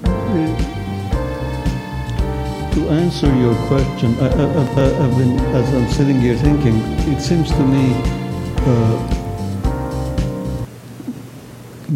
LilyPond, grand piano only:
\new Staff \with { instrumentName = "Grand piano" } { \time 4/4 \key g \minor \tempo 4 = 113 <bes f' a' c''>2 <bes d' ees' c''>2 | <g d' ees' a'>2 <f bes d' g' a'>2 | <f bes c' bes'>2 <d ees c' d' bes'>2 | <ees aes a d' g'>2 <f bes d' a'>2 |
<f bes c' a'>2 <ees c' d' bes'>2 | }